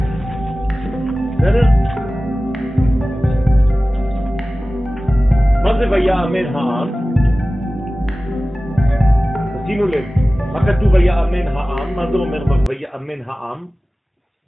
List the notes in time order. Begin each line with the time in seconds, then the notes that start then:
Already playing: A1 E3 G3 A3 C4 G4 B4 D5 A5, impact
0.01 G5, closed hi-hat
0.23 G5, closed hi-hat
0.58 G1
0.70 finger snap, closed hi-hat
0.93 C4
1.16 A5, closed hi-hat
1.39 A1 F5 G5, kick, closed hi-hat
1.62 A1 G5 A5, kick, closed hi-hat
1.85 G5, closed hi-hat
1.97 cross-stick
2.08 E5, closed hi-hat
2.55 finger snap, closed hi-hat
2.78 A1 C4, kick
3.01 D5 A5, closed hi-hat
3.24 A1 C5 G5, kick, closed hi-hat
3.47 G1 F3 B3 D4 G5, kick, closed hi-hat
3.70 F5, closed hi-hat
3.93 F5, closed hi-hat
4.39 finger snap, closed hi-hat
4.62 B3
4.85 G5, closed hi-hat
5.08 G1 E5 F5, kick, closed hi-hat
5.31 G1 F4 F5 G5, kick, closed hi-hat
5.54 F5, closed hi-hat
5.66 cross-stick
5.77 D5, closed hi-hat
6.01 open hi-hat
6.24 B4
6.47 B3
6.70 G5
6.94 F5
7.16 A1 E3 A3 C4 G4 A5, kick, closed hi-hat
7.39 G5, closed hi-hat
7.62 G5, closed hi-hat
7.97 G1
8.09 finger snap, closed hi-hat
8.32 C4
8.55 A5, closed hi-hat
8.77 A1 F5 G5, kick, closed hi-hat
9.00 A1 G5 A5, kick, closed hi-hat
9.24 G5, closed hi-hat
9.35 cross-stick
9.47 E5, closed hi-hat
9.93 finger snap, closed hi-hat
10.16 A1 C4, kick
10.39 D5 A5, closed hi-hat
10.62 A1 C5 G5, kick, closed hi-hat
10.85 G1 F3 G3 B3 D4 G5, kick, closed hi-hat
11.08 F5, closed hi-hat
11.32 F5, closed hi-hat
11.78 finger snap, closed hi-hat
12.00 B3
12.24 G5, closed hi-hat
12.47 G1 E5 F5, kick, closed hi-hat